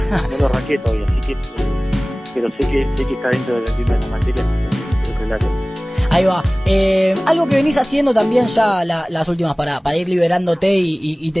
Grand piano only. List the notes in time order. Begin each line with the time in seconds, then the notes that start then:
Already playing: E3 A3 C#4 F#4
1.56 E3 A3 C#4 F#4
2.60 E3 A3 C#4 F#4
3.87 E3 A3 C#4 F#4
4.36 E3 A3 C#4 F#4
5.40 E3 A3 C#4 F#4
7.14 E3 A3 C#4 F#4
8.19 E3 A3 C#4 F#4